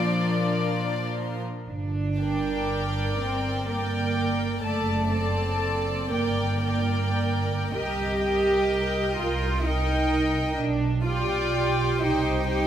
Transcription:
Already playing: A#2 F3 D4 F4 A#4 D5
1.67 G1 D4
2.19 A#4 D5 G5
3.18 G1 C4
3.68 A#3 A#4 D5 G5
4.62 F#1 A3 A4 D5 A5
5.10 C4 A4 D5 A5
6.10 G1 A#3 A#4 D5 G5
6.64 A#4 D5 G5
7.73 C2 G4 A#4 D#5 G5
8.23 A#4 D#5 G5
9.18 C2 F4
9.64 D#4 A#4 D#5 G5
10.59 B1 D4
11.06 F4 G4 D5 G5
12.00 C2 D#4 G4 C5 G5
12.48 G4 C5 G5

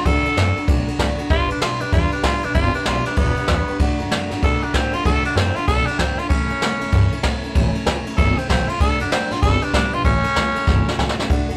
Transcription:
0.05 D2 D3 A3 D4 F#4 A4, kick, ride
0.25 D4 F#4 A4, muted upright bass stroke, ride
0.37 F#2 A3 D4 F#4, snare, ride
0.56 D4 F#4 A4, muted upright bass stroke, ride
0.67 B1 D3 A3 D4 F#4 A4, kick, ride
0.88 D4 F#4 A4, muted upright bass stroke, ride
0.99 D2 A3 D4 F#4 A4, kick, snare, ride
1.18 D4 F#4 A4, muted upright bass stroke, ride
1.30 G1 G3 D4 F4 G4 B4, kick, ride
1.48 B1 D4 G4 B4, ride
1.60 B1 G3 D4 F4 G4, snare, ride
1.65 B4
1.80 D2 D4 G4 B4, ride
1.92 E2 G3 D4 F4 G4 B4, kick, ride
2.12 D4 G4 B4, muted upright bass stroke, ride
2.16 D4
2.23 D2 G3 D4 F4 G4 B4, kick, snare, ride
2.43 B1 D4 G4 B4, ride
2.47 D4
2.54 G1 G3 D4 F4 G4 B4, kick, ride
2.74 D4 G4 B4, muted upright bass stroke, ride
2.86 B1 G3 D4 F4 G4, snare, ride
2.90 B4
3.05 D4 G4 B4, muted upright bass stroke, snare, ride
3.16 E1 G3 B3 D4 G4 B4, kick, ride
3.37 D4 G4 B4, muted upright bass stroke, ride
3.48 E2 G3 D4 G4 B4, kick, snare, ride
3.68 G4 B4, muted upright bass stroke, ride
3.72 D4
3.79 D2 D3 A3 D4 F#4 A4, kick, ride
3.99 F#2 D4 F#4 A4, ride
4.09 F#2 A3 D4 F#4 A4, snare, ride
4.30 A2 D4 F#4 A4, snare, ride
4.42 B2 D3 A3 D4 F#4 A4, kick, ride
4.62 D4 F#4 A4, muted upright bass stroke, ride
4.73 A2 A3 C4 D4 F#4 A4, kick, snare, ride
4.93 F#2 D4 F4 F#4 A4, ride
5.04 D2 D3 A3 D4 F#4 A4, kick, ride
5.23 D4 F#4 A4, muted upright bass stroke, ride
5.35 F#2 A3 C4 D4, snare, ride
5.56 D4 F4 F#4 A4, muted upright bass stroke, ride
5.67 B1 D3 A3 D4 F#4 A4, kick, ride
5.86 D4 F#4 A4, muted upright bass stroke, ride
5.90 D4
5.99 D2 A3 C4 D4 F#4 A4, kick, snare, ride
6.18 F4 F#4 A4, muted upright bass stroke, ride
6.22 D4
6.29 A1 A2 E3 A3 C#4 E4, kick, ride
6.33 A4
6.49 C#2 A3 C#4 E4 A4, ride
6.60 C#2 A3 C#4 E4 A4, snare, ride
6.79 E2 A3 C#4 E4 A4, ride
6.92 G2 A2 E3 A3 C#4 E4 A4, kick, ride
7.11 C#4 E4 A4, muted upright bass stroke, ride
7.16 A3
7.23 E2 A3 C#4 E4 A4, kick, snare, ride
7.42 C#2 A3 C#4 E4 A4, ride
7.54 A1 A2 E3 A3 C#4 E4 A4, kick, ride
7.73 A3 C#4 E4 A4, muted upright bass stroke, ride
7.85 C#2 A3 C#4 E4 A4, snare, ride
8.04 A3 C#4 E4 A4, muted upright bass stroke, ride
8.17 G1 A2 E3 A3 C#4 E4 A4, kick, ride
8.35 A3 C4 C#4 E4 A4, ride
8.47 A1 A3 C4 C#4 E4 A4, kick, snare, ride
8.67 A3 C#4 E4 F4 A4, muted upright bass stroke, ride
8.79 D2 D3 A3 D4 F#4 A4, kick, ride
8.99 F#2 D4 F#4 A4, ride
9.12 F#2 A3 C4 D4 F#4 A4, snare, ride
9.30 A2 D4 F4 F#4 A4, snare, ride
9.42 G1 G3 D4 G4 A4 B4, kick, ride
9.62 D4 G4 B4, ride
9.74 D2 G3 D4 G4 B4, kick, snare, ride
9.92 B1 D4 F4 G4 B4, ride
10.05 A1 A2 E3 A3 C#4 E4 A4, kick, ride
10.24 A3 C#4 E4 A4, muted upright bass stroke, ride
10.34 C#2 A3 C#4 E4 A4, snare, ride
10.55 A3 C#4 E4 A4, muted upright bass stroke, ride
10.65 G1 A2 E3 A3 C#4 E4 A4, kick, snare
10.86 A3 C#4 E4 A4, muted upright bass stroke, snare
10.98 C#2 A3 C#4 E4 A4, kick, snare
11.09 snare
11.17 A3 C#4 E4 A4, muted upright bass stroke, snare
11.29 D2 D3 A3 D4 F#4 A4, kick, ride
11.49 F#2 D4 F#4 A4, ride

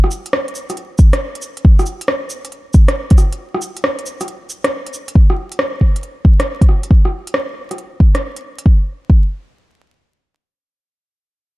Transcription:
0.04 cross-stick
0.11 cabasa
0.26 closed hi-hat
0.33 cross-stick
0.48 closed hi-hat
0.55 cabasa
0.70 cross-stick, closed hi-hat, cabasa
0.77 closed hi-hat
0.99 kick, cabasa
1.13 cross-stick, closed hi-hat
1.35 closed hi-hat
1.42 cabasa
1.57 closed hi-hat
1.65 kick
1.79 cross-stick, cabasa
1.86 cabasa
2.01 closed hi-hat
2.08 cross-stick
2.30 cabasa
2.45 closed hi-hat
2.52 closed hi-hat
2.74 kick, cabasa
2.88 cross-stick, closed hi-hat
3.10 kick, closed hi-hat
3.18 cross-stick, cabasa
3.32 closed hi-hat
3.54 cross-stick
3.62 cabasa
3.77 closed hi-hat
3.84 cross-stick
3.99 closed hi-hat
4.06 cabasa
4.21 cross-stick, closed hi-hat, cabasa
4.28 closed hi-hat
4.50 cabasa
4.64 cross-stick, closed hi-hat
4.87 closed hi-hat
4.94 cabasa
5.08 closed hi-hat
5.15 kick
5.30 cross-stick
5.52 closed hi-hat
5.59 cross-stick
5.81 kick
5.96 closed hi-hat
6.03 closed hi-hat
6.25 kick
6.40 cross-stick, closed hi-hat
6.61 kick, closed hi-hat
6.69 cross-stick
6.83 closed hi-hat
6.91 kick
7.05 cross-stick
7.27 closed hi-hat
7.34 cross-stick
7.71 cross-stick, closed hi-hat
7.78 closed hi-hat
8.00 kick
8.15 cross-stick, closed hi-hat
8.36 closed hi-hat
8.58 closed hi-hat
8.66 kick
9.10 kick

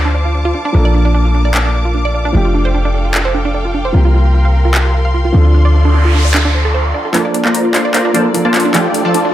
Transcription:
Already playing: D2 F3 C4 D4 A4 C5 F5 A5 D6
0.05 D4
0.15 D4
0.25 F4
0.34 D4
0.45 F4
0.54 D4
0.65 D4
0.72 A#1 F3 A#3 D4 F5
0.76 A4
0.85 D5
0.94 D4
1.05 D4
1.14 D4
1.25 F4
1.34 D4
1.45 D5
1.54 D4, clap
1.65 D4
1.74 D4
1.85 F4
1.94 D4
2.05 D5
2.14 D4
2.25 D4
2.32 F1 F3 A3 D4 A4 G5
2.36 G4
2.45 F4
2.54 D4
2.65 C5
2.74 D4
2.85 D4
2.94 D4
3.05 F4
3.14 D4, clap
3.25 C5
3.34 D4
3.45 D4
3.54 D4
3.65 F4
3.74 D4
3.85 C5
3.92 C2 F3 A#3 C4 F4 G4 A#4 C6
4.05 F4
4.14 F4
4.25 G4
4.34 F4
4.45 F5
4.54 F4
4.65 F4
4.74 F4, clap
4.85 G4
4.94 F4
5.05 F5
5.14 F4
5.25 F4
5.32 D2 F3 C4 D4 A4 D5
5.45 F4
5.54 D4, noise sweep
5.65 D5
5.74 D4
5.85 D4
5.94 D4
6.05 F4
6.14 D4
6.25 D5
6.34 D4, clap
6.45 D4
6.54 C5
6.65 A4
6.74 C5
6.85 F5
6.94 D5
7.05 A4
7.12 F3 A#3 D4 F4 A4 C5 D5 A5, clap, closed hi-hat, riser
7.25 D5
7.34 D4, closed hi-hat
7.45 A#3 D4 F4 C5 D5 A#5, clap
7.54 D4, closed hi-hat
7.65 F4
7.74 A#3 D4 F4 C5 D5 C6, clap, closed hi-hat
7.85 D5
7.94 A#3 D4 F4 C5 D5 A#5, clap, closed hi-hat
8.05 D4
8.13 F3 A#3 D4 F4 A4 C5 D5 A5, closed hi-hat
8.25 F4
8.33 F3 A#3 D4 A4, closed hi-hat
8.45 A#3 F4 C5 D5 A5
8.54 D4, clap, closed hi-hat
8.60 closed hi-hat
8.65 D4
8.72 F3 A3 D4 F4 G4 A4 D5 G5, clap, closed hi-hat
8.76 G4
8.85 F4
8.94 D4, closed hi-hat
9.05 F3 F4 A4 C5 D5 A5
9.14 D4, closed hi-hat
9.25 D4

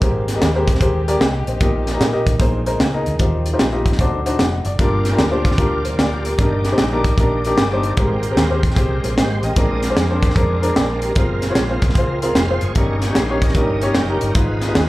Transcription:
Already playing: A#3
0.02 G#1 G#2 G#3 C4 G4 G#4 A#4 C5, kick, closed hi-hat
0.28 snare, closed hi-hat
0.35 G4 G#4 A#4 D#5
0.42 D#2, snare, closed hi-hat
0.55 G4 G#4 A#4 C5
0.68 kick, closed hi-hat
0.75 snare
0.81 D#2 G4 G#4 A#4 C5, kick, closed hi-hat
1.08 G4 G#4 A#4 D5, closed hi-hat
1.20 C2 G5, snare, closed hi-hat
1.47 A#1 C5 D#5, closed hi-hat
1.61 A#1 A#2 G3 A#3 D#4 G4 A#4 D#5, kick, closed hi-hat
1.87 snare, closed hi-hat
1.94 D#4 G4 A#4 D#5
2.00 A#2, snare, closed hi-hat
2.13 D#4 G4 A#4 D#5
2.27 kick, closed hi-hat
2.40 A#1 A#2 G#3 A#3 C4 D#4 G#4 A#4 C5, kick, closed hi-hat
2.66 D#4 G#4 A#4 C5, closed hi-hat
2.80 C#2, snare, closed hi-hat
2.93 D#4 G#4 A#4 D#5
3.06 D2, closed hi-hat
3.19 D#2 D#3 F3 G3 D#4 F4 G4 C5, kick, closed hi-hat
3.46 closed hi-hat
3.53 D#4 F4 G4 C5
3.59 A#1, snare, closed hi-hat
3.73 D#4 F4 G4 D#5
3.86 kick, closed hi-hat
3.92 snare
3.99 D2 D3 F#3 D4 D#4 F#4 C5, kick, closed hi-hat
4.26 D4 D#4 F#4 C5, closed hi-hat
4.39 F1 F#5, snare, closed hi-hat
4.65 F#1 D5, closed hi-hat
4.78 G1 G2 F3 G3 A#3 D4 F4 G4 A#4 D5, kick, closed hi-hat
5.05 snare, closed hi-hat
5.12 D4 F4 G4 A#4
5.18 D2, snare, closed hi-hat
5.32 D4 F4 G4 C5
5.45 kick, closed hi-hat
5.52 snare
5.58 D2 D4 F4 G4 A#4, kick, closed hi-hat
5.85 C5, closed hi-hat
5.98 D2 A#4 D5, snare, closed hi-hat
6.25 G4 A#4, closed hi-hat
6.38 G1 G2 D#3 A#3 D4 D#4 G4 A#4 D5, kick, closed hi-hat
6.64 snare, closed hi-hat
6.72 D4 D#4 G4 C5
6.78 A#1, snare, closed hi-hat
6.93 D4 D#4 G4 A#4
7.04 kick, closed hi-hat
7.18 A#1 D4 D#4 G4 A#4, kick, closed hi-hat
7.45 D4 D#4 G4 A#4, closed hi-hat
7.58 G1, snare, closed hi-hat
7.73 D4 D#4 G4 C5
7.83 closed hi-hat
7.97 G#1 G#2 G#3 A#3 C4 G4 G#4 A#4, kick, closed hi-hat
8.23 closed hi-hat
8.31 C4 G4 G#4 A#4
8.36 D#2, snare, closed hi-hat
8.50 C4 G4 G#4 C5
8.63 kick, closed hi-hat
8.71 snare
8.76 C2 C4 G4 G#4 C5, kick, closed hi-hat
9.04 A#1 G#4 C5, closed hi-hat
9.17 G#1 G4 C5 D#5, snare, closed hi-hat
9.43 A1 A#4 D#5 G5, closed hi-hat
9.56 A#1 A#2 G#3 C4 D4 G#4 A#4, kick, closed hi-hat
9.83 snare, closed hi-hat
9.90 C4 D4 G#4 C5
9.97 F2, snare, closed hi-hat
10.10 C4 D4 G#4 C5
10.23 kick, closed hi-hat
10.30 snare
10.36 F2 C4 D4 G#4 A#4, kick, closed hi-hat
10.62 C4 D4 G#4 A#4, closed hi-hat
10.76 A#1 D5, snare, closed hi-hat
11.02 G4 A#4, closed hi-hat
11.15 F#1 G#3 A#3 C4 F4 G#4 A#4, kick, closed hi-hat
11.42 snare, closed hi-hat
11.50 C4 F4 G#4 C#5
11.55 A#1, snare, closed hi-hat
11.70 C4 F4 G#4 C5
11.82 C2, kick, closed hi-hat
11.89 snare
11.95 C#2 C4 F4 G#4 C5, kick, closed hi-hat
12.22 C4 F4 G#4 A#4, closed hi-hat
12.35 F1 C5 F5, snare, closed hi-hat
12.50 C4 F4 G#4 C5
12.61 F#1 G#4 C#5, closed hi-hat
12.75 G1 G2 G3 C#4 D#4 G4 A#4, kick, closed hi-hat
13.02 G4 C#5, snare, closed hi-hat
13.10 C#4 D#4 G4 C#5
13.15 A#1 C5 F5, snare, closed hi-hat
13.30 C#4 D#4 G4 C#5
13.42 A#4 D#5, kick, closed hi-hat
13.49 snare
13.54 G1 G2 G3 C#4 D#4 G4 A#4, kick, closed hi-hat
13.81 C#4 D#4 G4 C#5, closed hi-hat
13.88 F5
13.95 F#1 G5, snare, closed hi-hat
14.09 C#4 D#4 G4 A#4
14.21 G1, closed hi-hat
14.35 G#1 G#2 F3 G#3 B3 D#4 F4 G#4 A#4 B4, kick, closed hi-hat
14.39 B4
14.61 snare, closed hi-hat
14.68 D#4 F4 G#4 B4
14.75 D#2, snare, closed hi-hat

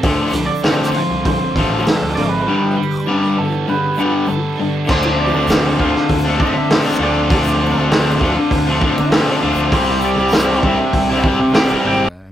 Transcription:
Already playing: A4
0.03 D2 D3 F3 A3, kick, open hi-hat
0.32 C2 D3 F3, open hi-hat
0.46 D5
0.63 D3 F3 A3 C4, snare, open hi-hat
0.87 C5
0.93 D3 F3 F4, open hi-hat
1.10 C2
1.24 D3 F3 C5, kick, open hi-hat
1.55 A1 D3 F3 A3 F4, kick, open hi-hat
1.85 D3 F3 A4, snare, open hi-hat
2.02 D2
2.15 G#1 D3 C4 D5, open hi-hat
2.19 F3
2.29 B4
2.46 G2 D3 G3
2.76 G2 D3 G3
3.06 G2 D3 G3 D4
3.37 G2 D3 B3 A4
3.67 G2 D3 G3 B4
3.97 G2 D3 G3 B3
4.28 G2 D3 A4
4.57 G2 D3 D4
4.87 D2 D3 F3 A3 D4 C5, kick, crash
5.17 C4 D5
5.33 D2 A3 D4
5.38 F3
5.48 D3 F3 A3 C4 D4, snare, open hi-hat
5.78 D2 D3 F3 F4 F5, kick
5.82 A3 D4
5.95 muted overdriven electric guitar stroke, snare
6.08 D2 D3, kick, open hi-hat
6.25 F3 A3 D4
6.39 D3 F3 A3 C4 D4 E5, kick
6.54 D3, muted overdriven electric guitar stroke
6.69 D3 F3 A3 D4, snare, open hi-hat
6.85 F3 A3 D4 D5
6.98 D2 D3 F3 A3 D4 F4
7.03 D5
7.29 D2 D3 F3 A3 D4, kick, open hi-hat
7.60 C4
7.75 D2 F3 A3 D4
7.89 D3 F3 A3 C4 D4, snare, open hi-hat
8.20 D2 D3 F3 A3 D4 F4, kick
8.37 muted overdriven electric guitar stroke
8.50 D2 D3, kick, open hi-hat
8.67 F3 A3 D4
8.80 D3 F3 A3 C4 D4, kick
8.98 D3, muted overdriven electric guitar stroke
9.11 D3 F3 A3 D4, snare, open hi-hat
9.26 F3 A3 D4
9.41 D2 D3 F3 A3 D4 F4
9.71 C2 C3 G3 C4 C5, kick, open hi-hat
9.75 E4
10.01 G3 D5
10.16 C2 G3 C4 E4
10.32 C3 G3 C4 E4, snare, open hi-hat
10.61 C2 C3 G3 C4 D4 E5, kick
10.66 E4
10.79 muted overdriven electric guitar stroke
10.91 C2 G3, kick, open hi-hat
11.09 G3 C4 E4
11.21 C3 C4, kick
11.26 G3 C4 E4
11.40 C3, muted overdriven electric guitar stroke
11.52 C3 G3 C4 G5, snare, open hi-hat
11.57 E4
11.69 G3 C4 E4
11.82 G#1 C3 G3 C4 D4 E4
11.87 G5

